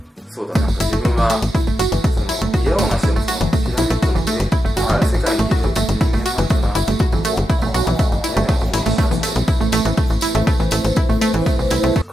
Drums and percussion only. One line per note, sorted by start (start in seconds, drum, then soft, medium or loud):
0.55 kick loud
0.55 closed hi-hat medium
0.55 tambourine medium
0.68 tambourine soft
0.80 closed hi-hat medium
0.80 tambourine medium
0.93 closed hi-hat medium
0.93 tambourine soft
1.05 kick loud
1.05 closed hi-hat medium
1.05 tambourine soft
1.17 tambourine soft
1.30 closed hi-hat medium
1.30 tambourine medium
1.42 closed hi-hat medium
1.42 tambourine soft
1.55 kick loud
1.55 closed hi-hat medium
1.55 tambourine soft
1.67 tambourine soft
1.79 closed hi-hat medium
1.79 tambourine medium
1.92 closed hi-hat medium
1.92 tambourine soft
2.04 kick loud
2.04 closed hi-hat medium
2.04 tambourine soft
2.17 tambourine soft
2.29 closed hi-hat medium
2.29 tambourine medium
2.41 closed hi-hat medium
2.41 tambourine soft
2.54 kick loud
2.54 closed hi-hat medium
2.54 tambourine medium
2.66 tambourine soft
2.78 closed hi-hat medium
2.78 tambourine medium
2.91 closed hi-hat medium
2.91 tambourine soft
3.03 kick loud
3.03 closed hi-hat soft
3.03 tambourine soft
3.16 tambourine soft
3.28 closed hi-hat medium
3.28 tambourine medium
3.41 closed hi-hat medium
3.41 tambourine soft
3.53 kick loud
3.53 closed hi-hat medium
3.53 tambourine medium
3.66 tambourine soft
3.77 closed hi-hat medium
3.77 tambourine medium
3.90 closed hi-hat medium
3.90 tambourine soft
4.02 kick loud
4.02 closed hi-hat medium
4.02 tambourine medium
4.16 tambourine soft
4.27 closed hi-hat medium
4.27 tambourine medium
4.40 closed hi-hat medium
4.40 tambourine soft
4.52 kick loud
4.52 closed hi-hat medium
4.52 tambourine soft
4.66 tambourine soft
4.77 closed hi-hat medium
4.77 tambourine medium
4.88 closed hi-hat medium
4.88 tambourine soft
5.02 kick loud
5.02 closed hi-hat soft
5.02 tambourine medium
5.14 tambourine soft
5.26 closed hi-hat medium
5.26 tambourine medium
5.39 closed hi-hat medium
5.39 tambourine soft
5.51 kick loud
5.51 closed hi-hat soft
5.51 tambourine medium
5.63 tambourine soft
5.75 closed hi-hat medium
5.75 tambourine medium
5.89 closed hi-hat medium
5.89 tambourine soft
6.01 kick loud
6.01 closed hi-hat medium
6.01 tambourine medium
6.13 tambourine soft
6.26 closed hi-hat medium
6.26 tambourine medium
6.38 closed hi-hat soft
6.38 tambourine soft
6.50 kick loud
6.50 closed hi-hat medium
6.50 tambourine soft
6.62 tambourine soft
6.75 closed hi-hat medium
6.75 tambourine medium
6.87 closed hi-hat medium
6.87 tambourine soft
6.99 kick loud
6.99 closed hi-hat soft
6.99 tambourine medium
7.12 tambourine soft
7.25 closed hi-hat medium
7.25 tambourine medium
7.36 closed hi-hat soft
7.36 tambourine soft
7.49 kick loud
7.49 closed hi-hat soft
7.49 tambourine medium
7.61 tambourine soft
7.74 closed hi-hat medium
7.74 tambourine medium
7.87 closed hi-hat soft
7.87 tambourine soft
7.99 kick loud
7.99 closed hi-hat medium
7.99 tambourine medium
8.12 tambourine soft
8.24 closed hi-hat medium
8.24 tambourine loud
8.37 closed hi-hat soft
8.37 tambourine soft
8.49 kick loud
8.49 closed hi-hat medium
8.49 tambourine medium
8.61 tambourine soft
8.73 open hi-hat loud
8.73 tambourine medium
8.86 closed hi-hat medium
8.86 tambourine soft
8.98 kick loud
8.98 closed hi-hat soft
8.98 tambourine soft
9.11 tambourine soft
9.23 open hi-hat medium
9.23 tambourine medium
9.36 closed hi-hat medium
9.36 tambourine soft
9.48 kick loud
9.48 closed hi-hat soft
9.48 tambourine medium
9.61 tambourine soft
9.72 open hi-hat loud
9.72 tambourine medium
9.85 closed hi-hat medium
9.85 tambourine soft
9.97 kick loud
9.97 closed hi-hat medium
9.97 tambourine medium
10.10 tambourine soft
10.21 open hi-hat medium
10.21 tambourine medium
10.35 closed hi-hat soft
10.35 tambourine soft
10.47 kick loud
10.47 closed hi-hat medium
10.47 tambourine soft
10.60 tambourine soft
10.71 open hi-hat loud
10.71 tambourine medium
10.85 closed hi-hat medium
10.85 tambourine soft
10.96 kick loud
10.96 closed hi-hat medium
10.96 tambourine soft
11.09 tambourine soft
11.21 open hi-hat medium
11.21 tambourine medium
11.34 closed hi-hat medium
11.34 tambourine soft
11.46 kick loud
11.46 closed hi-hat medium
11.46 tambourine soft
11.59 tambourine soft
11.70 open hi-hat loud
11.70 tambourine medium
11.83 closed hi-hat medium
11.83 tambourine soft
11.96 kick loud
11.96 closed hi-hat medium
11.96 tambourine soft